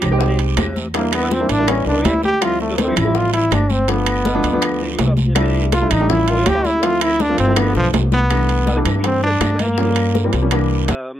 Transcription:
0.01 C2, low conga, high timbale, short guiro, claves
0.11 G#3 C4 D#4 G4
0.20 high bongo, high conga, long guiro
0.39 high bongo, high conga, high timbale
0.56 E2, high bongo, low bongo, high conga, high timbale, low timbale, short guiro, claves
0.76 high bongo, high conga, short guiro
0.94 G3 A#3 D4 E4, high bongo, high conga, high timbale, long guiro
1.12 B3, high bongo, high conga, high timbale, claves
1.30 C4, high bongo, high conga, low timbale, short guiro
1.40 G3 A#3 D4 E4
1.49 A1 D4, high conga, high timbale, short guiro
1.58 G3 A#3 D4 E4
1.67 G3 B3 C#4 E4, high bongo, high conga, high timbale, long guiro, claves
1.85 C#2 D4, high bongo, high conga
2.04 D2 E4, high bongo, low bongo, high conga, high timbale, low timbale, short guiro
2.23 G4, high bongo, high conga, short guiro
2.41 F3 G3 C4 E4 F4, high bongo, high conga, high timbale, long guiro, claves
2.60 A3, high bongo, high conga
2.78 C4, high bongo, high conga, high timbale, low timbale, short guiro
2.86 F3 G3 C4 E4
2.96 A1 E4, low conga, high timbale, short guiro, claves
3.05 F3 G3 C4 E4
3.15 F4, high bongo, high conga, long guiro
3.33 E4, high bongo, high conga, high timbale
3.51 G1 D4, high bongo, low bongo, high conga, high timbale, low timbale, short guiro, claves
3.70 C4, high bongo, high conga, short guiro
3.88 F3 A3 B3 D4, high bongo, high timbale, long guiro
4.06 high bongo, high conga, high timbale, claves
4.25 high bongo, high conga, low timbale, short guiro
4.34 F3 A3 B3 D4
4.43 D2, high conga, high timbale, short guiro
4.52 F3 A3 B3 D4
4.62 high bongo, high conga, high timbale, long guiro, claves
4.81 high bongo, high conga
4.98 C2, high bongo, low bongo, high conga, high timbale, low timbale, short guiro
5.17 high bongo, high conga, short guiro
5.35 G3 A3 D4 E4, high bongo, high conga, high timbale, long guiro, claves
5.54 high bongo, high conga
5.72 F4, high bongo, high conga, high timbale, low timbale, short guiro
5.81 G3 A3 D4 E4
5.90 A1 D#4, low conga, high timbale, short guiro, claves
6.00 G3 A3 D4 G4
6.09 F3 G3 C#4 E4, high bongo, high conga, low conga, long guiro
6.28 F4, high bongo, high conga, high timbale
6.46 D2 G4, high bongo, low bongo, high conga, high timbale, low timbale, short guiro, claves
6.64 E4, high bongo, high conga, short guiro
6.83 F3 A3 C4 E4 F4, high bongo, high conga, high timbale, long guiro
7.01 E4, high bongo, high conga, high timbale, claves
7.20 D4, high bongo, high conga, low timbale, short guiro
7.29 F3 A3 C4 F4
7.38 G1 C4, high conga, high timbale, short guiro
7.47 F3 A3 C4 E4
7.56 F3 A3 B3 D4, high bongo, high conga, high timbale, long guiro, claves
7.74 B1 F3, high bongo, high conga
7.93 C2, low bongo, high conga, high timbale, low timbale, short guiro
8.12 B3, low bongo, high conga, short guiro
8.30 E3 G3 A3 D4, high bongo, high conga, high timbale, long guiro, claves
8.49 high conga, high timbale
8.67 high bongo, high conga, low timbale, short guiro
8.76 E3 G3 A3 D4
8.85 G2, high bongo, high conga, high timbale, short guiro, claves
8.95 E3 G3 A3 D4
9.04 C4, high bongo, high conga, high timbale, long guiro
9.22 D4, high bongo, high conga
9.40 G2, high bongo, low bongo, high conga, high timbale, low timbale, short guiro, claves
9.59 A#3, high bongo, high conga, high timbale, short guiro
9.78 F3 G3 A#3 C#4, high bongo, long guiro
9.96 high bongo, high conga, high timbale, claves
10.14 high bongo, high conga, low timbale, short guiro
10.24 F3 G3 A#3 C4
10.33 C2, high conga, high timbale, short guiro
10.42 F3 G3 A#3 C#4
10.51 E3 G3 A#3 D4, high bongo, high conga, high timbale, long guiro, claves
10.70 high bongo, high conga
10.88 F2, high bongo, low bongo, high conga, high timbale, low timbale, short guiro

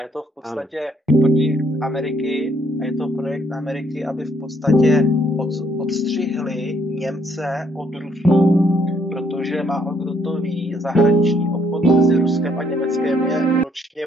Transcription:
1.08 D#3 A#3 C4
1.13 D4 G4
4.67 D#3 G#3 A#3
4.72 C4 G4
8.25 F3 G3 C4
8.29 D4 G4
10.95 F3 G#3 A#3 D4 G#4
11.83 F3 A#3 C4, swell
11.88 D#4 G4

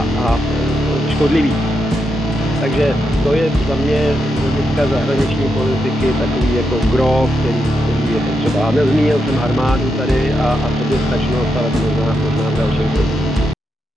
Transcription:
Already playing: F1 D2 A2 D3 A3 E4
0.28 D1 D2 A2 D3, kick, crash
0.68 crash
1.10 D1, crash
1.50 A1 A2 D3, crash
1.54 D2
1.91 A1, snare, crash
2.32 crash
2.54 snare
2.72 A#1 D2 A2 D3, crash
3.12 A2 D3, kick, crash
3.16 D2
3.54 D1 D2 A2 D3, kick, crash
3.96 crash
4.36 F1, crash
4.77 A2 D3, crash
4.81 D2
5.17 G1, snare, crash
5.59 crash
5.99 F1 D2 A2 D3, crash
6.40 F1 D2 A2 D3, kick, crash
6.81 D1 D2 A2, kick, crash
6.85 D3
7.24 crash
7.64 D1, crash
8.04 A1 D2 A2 D3, crash
8.46 A1, snare, crash
8.87 crash
9.09 snare
9.26 A#1 D2 A2, crash
9.30 D3
9.67 D2 A2 D3, kick, crash
10.08 D1 D2 A2 D3, kick, crash
10.51 crash
10.91 F1, crash
11.30 D2 A2 D3, crash
11.72 G1, snare, crash
12.14 crash
12.36 snare
12.53 F1 D2 A2 D3, crash
12.94 F1 A2 D3, kick, crash
12.99 D2
13.34 D1 D2 A2, kick, crash
13.38 D3

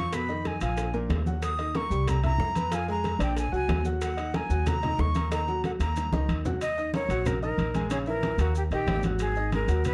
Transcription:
Already playing: F2 F3 F4 F5 C#6
0.13 B2 B3 B4 B5, high bongo, high conga, high timbale, maracas
0.29 D#3 D#4 D#5, high bongo, high conga, maracas
0.45 G#5, high bongo, high conga, high timbale, maracas
0.61 A#1 F3 F4 F5 G#5, high conga, high timbale, maracas
0.77 high bongo, high conga, high timbale, maracas
0.93 A#2 A#3 A#4, high conga, maracas
1.09 D#2, high bongo, low bongo, high conga, high timbale, low timbale, maracas
1.26 F#3 F#4 F#5, high bongo, high conga, maracas
1.42 D#6, high bongo, high conga, high timbale, maracas
1.58 D#4 D#5 D#6, high bongo, high conga, high timbale, maracas
1.74 A#3 A#4 A#5 C#6, high bongo, high conga, high timbale, maracas
1.90 C2 G3 G4 G5, maracas
2.08 A#5, high bongo, high conga, low conga, high timbale, maracas
2.23 E4 E5 A#5 E6, high bongo, high conga, low conga, high timbale, maracas
2.38 F2, high bongo, low bongo, high conga, maracas
2.55 B3 B4 B5, high bongo, high conga, high timbale, maracas
2.72 F3 F4 F5 G#5, high bongo, high conga, high timbale, maracas
2.88 G#3 G#4 G#5 A#5, high bongo, high conga, maracas
3.04 high bongo, high conga, high timbale, maracas
3.19 A#1 D4 D5 G5 D6, high conga, high timbale, maracas
3.37 G#5, high bongo, high conga, high timbale, maracas
3.52 C#2 F#3 F#4 F#5 G#5, high conga, maracas
3.68 D#2, high bongo, low bongo, high conga, high timbale, low timbale, maracas
3.85 F#3 F#4 F#5, high bongo, maracas
4.01 F#5, high bongo, high conga, high timbale, maracas
4.17 D#4 D#5 D#6, high bongo, high conga, high timbale, maracas
4.34 A#3 A#4 G#5 A#5, high bongo, high conga, high timbale, maracas
4.50 D#2 F#3 F#4 F#5, high conga, maracas
4.66 A#5, high bongo, high conga, low conga, high timbale, maracas
4.82 D#4 D#5 D#6, high bongo, high conga, low conga, high timbale, maracas
4.98 D#2 C#6, high bongo, low bongo, high conga, maracas
5.15 A#3 A#4 A#5, high bongo, high conga, high timbale, maracas
5.32 D#3 D#4 D#5 A#5, high bongo, high conga, high timbale, maracas
5.48 F#3 F#4 F#5, high bongo, high conga, maracas
5.64 F#5, high bongo, high conga, high timbale, maracas
5.79 D#2 A#3 A#4 A#5, high bongo, high conga, high timbale, maracas
5.96 low bongo, high conga, high timbale, maracas
6.12 C#2 D#3 D#4 D#5, low bongo, high conga, maracas
6.29 D#2, high conga, high timbale, maracas
6.45 F#3 F#4 F#5, low bongo, low conga, maracas
6.61 D#5, high conga, high timbale, maracas
6.78 D#4 D#5 D#6, high conga, maracas
6.94 A#3 A#4 C#5 A#5, high conga, high timbale, maracas
7.09 A#1 F#3 F#4 F#5, high conga, high timbale, maracas
7.26 A#4, high conga, low conga, high timbale, maracas
7.42 D#4 A#4 D#5 D#6, high conga, maracas
7.58 A#1, high conga, high timbale, maracas
7.74 G#3 G#4 G#5, high conga, high timbale, maracas
7.90 C#3 C#4 G#4 C#5, high conga, high timbale, maracas
8.06 E3 E4 A#4 E5, high conga, maracas
8.23 high conga, high timbale, maracas
8.38 D#2 A#3 F#4 A#4 A#5, high conga, high timbale, maracas
8.55 G4, high conga, maracas
8.71 A#1 D#3 D#4 G4 D#5, high conga, high timbale, maracas
8.87 G#1, high conga, high timbale, low timbale, maracas
9.03 F#3 F#4 F#5, high conga, high timbale, maracas
9.19 G#4, high conga, high timbale, maracas
9.36 D#4 D#5 D#6, high conga, maracas
9.52 G#3 G#4 A#4 G#5, high conga, high timbale, maracas
9.68 D#2 F#3 F#4 F#5, high conga, high timbale, maracas
9.84 B4, high conga, low conga, high timbale, maracas

